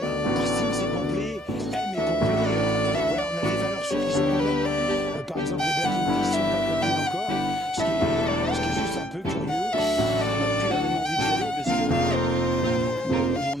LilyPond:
<<
  \new Staff \with { instrumentName = "Violin" } { \time 4/4 \key d \major \tempo 4 = 124 d''2. r8 fis''8 | e''4 d''4 e''8 d''4. | cis''4 b'8 d''4 r4 g''8 | fis''4 e''4 g''8 fis''4. |
e''4 d''8 g''4 r4 fis''8 | e''4 d''4 fis''8. g''8. fis''8 | f''8 f''8 c''2~ c''8 f''8 | }
  \new Staff \with { instrumentName = "String section" } { \time 4/4 \key d \major r1 | <d' e' fis'>8 <d' e' fis'>4. <d' e' fis'>8 r8 <d' e' fis'>8 r8 | <b d' g'>8 <b d' g'>4. <b d' g'>8 r8 <b d' g'>8 r8 | <g d' e' g'>8 <g d' e' g'>4. <g d' e' g'>8 r8 <g d' e' g'>8 r8 |
<d' g' a'>8 <d' g' a'>4. <cis' g' a'>8 r8 <cis' g' a'>8 r8 | <d' fis' a'>8 <d' fis' a'>4. <d' fis' a'>8 r8 <d' fis' a'>8 r8 | <c' f' bes'>8 <c' f' bes'>4. <c' f' bes'>8 r8 <c' f' bes'>8 r8 | }
  \new Staff \with { instrumentName = "Grand piano" } { \clef bass \time 4/4 \key d \major <d, d a b fis'>8 <a,, a, d a b fis'>4. <d, d a b fis'>8 r8 <a,, a, d a b fis'>8 r8 | <d, d e a d' fis'>8 <a,, a, e a d' fis'>4. <d, d e a d' fis'>8 r8 <a,, a, e a d' fis'>8 r8 | <g,, g, d g b g'>8 <d, d g b g'>4. <g,, g, d g b g'>8 r8 <d, d g b g'>8 r8 | <g,, g, d g b e'>8 <g,, g, d g b e'>4. <g,, g, d g b e'>8 r8 <g,, g, d g b e'>8 r8 |
<a,, a, d g a e'>8 <e,, e, d g a e'>4. <a,, a, cis g a e'>8 r8 <e,, e, cis g a e'>8 r8 | <d, d fis a fis'>8 <a,, a, d fis a fis'>4. <d, d fis a fis'>8 r8 <a,, a, d fis a fis'>8 r8 | <bes,, bes, c f bes f'>8 <f,, f, c f bes f'>4. <bes,, bes, c f bes f'>8 r8 <f,, f, c f bes f'>8 r8 | }
>>